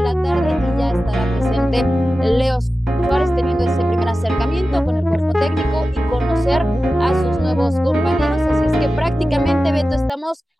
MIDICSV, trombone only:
0, 0, Header, 1, 2, 480
1, 0, Start_track
1, 0, Key_signature, -5, "minor"
1, 0, Tempo, 316957
1, 162, Time_signature, 4, 2, 24, 8
1, 15291, End_track
2, 0, Start_track
2, 0, Title_t, "Trombone"
2, 0, Program_c, 0, 57
2, 0, Note_on_c, 0, 68, 93
2, 175, Note_on_c, 0, 66, 93
2, 198, Note_off_c, 0, 68, 0
2, 408, Note_on_c, 0, 65, 105
2, 431, Note_off_c, 0, 66, 0
2, 658, Note_on_c, 0, 63, 92
2, 680, Note_off_c, 0, 65, 0
2, 889, Note_off_c, 0, 63, 0
2, 896, Note_on_c, 0, 60, 92
2, 1125, Note_on_c, 0, 61, 102
2, 1147, Note_off_c, 0, 60, 0
2, 1362, Note_off_c, 0, 61, 0
2, 1372, Note_on_c, 0, 53, 84
2, 1512, Note_off_c, 0, 53, 0
2, 2092, Note_on_c, 0, 60, 85
2, 2308, Note_off_c, 0, 60, 0
2, 2328, Note_on_c, 0, 61, 103
2, 2573, Note_on_c, 0, 60, 90
2, 2596, Note_off_c, 0, 61, 0
2, 3268, Note_off_c, 0, 60, 0
2, 3277, Note_on_c, 0, 60, 91
2, 3722, Note_off_c, 0, 60, 0
2, 4492, Note_on_c, 0, 65, 94
2, 4714, Note_on_c, 0, 66, 113
2, 4737, Note_off_c, 0, 65, 0
2, 4975, Note_on_c, 0, 65, 94
2, 4998, Note_off_c, 0, 66, 0
2, 5677, Note_off_c, 0, 65, 0
2, 5686, Note_on_c, 0, 65, 90
2, 6126, Note_off_c, 0, 65, 0
2, 7131, Note_on_c, 0, 61, 91
2, 7366, Note_on_c, 0, 63, 86
2, 7389, Note_off_c, 0, 61, 0
2, 7598, Note_off_c, 0, 63, 0
2, 7605, Note_on_c, 0, 64, 91
2, 7851, Note_on_c, 0, 63, 88
2, 7874, Note_off_c, 0, 64, 0
2, 8081, Note_off_c, 0, 63, 0
2, 8089, Note_on_c, 0, 68, 103
2, 8228, Note_off_c, 0, 68, 0
2, 9526, Note_on_c, 0, 64, 89
2, 9759, Note_on_c, 0, 65, 97
2, 9782, Note_off_c, 0, 64, 0
2, 9995, Note_off_c, 0, 65, 0
2, 10002, Note_on_c, 0, 56, 75
2, 10248, Note_on_c, 0, 60, 94
2, 10271, Note_off_c, 0, 56, 0
2, 10477, Note_on_c, 0, 65, 113
2, 10500, Note_off_c, 0, 60, 0
2, 10727, Note_on_c, 0, 66, 100
2, 10749, Note_off_c, 0, 65, 0
2, 10968, Note_on_c, 0, 65, 87
2, 10991, Note_off_c, 0, 66, 0
2, 11209, Note_on_c, 0, 63, 90
2, 11231, Note_off_c, 0, 65, 0
2, 11434, Note_off_c, 0, 63, 0
2, 11444, Note_on_c, 0, 61, 85
2, 11687, Note_on_c, 0, 60, 86
2, 11710, Note_off_c, 0, 61, 0
2, 11922, Note_on_c, 0, 63, 94
2, 11945, Note_off_c, 0, 60, 0
2, 12166, Note_on_c, 0, 65, 98
2, 12189, Note_off_c, 0, 63, 0
2, 12395, Note_off_c, 0, 65, 0
2, 12404, Note_on_c, 0, 62, 104
2, 12653, Note_on_c, 0, 63, 98
2, 12676, Note_off_c, 0, 62, 0
2, 13484, Note_off_c, 0, 63, 0
2, 13851, Note_on_c, 0, 63, 79
2, 14093, Note_on_c, 0, 61, 79
2, 14116, Note_off_c, 0, 63, 0
2, 14325, Note_off_c, 0, 61, 0
2, 14339, Note_on_c, 0, 61, 91
2, 14805, Note_on_c, 0, 60, 83
2, 14828, Note_off_c, 0, 61, 0
2, 15291, Note_off_c, 0, 60, 0
2, 15291, End_track
0, 0, End_of_file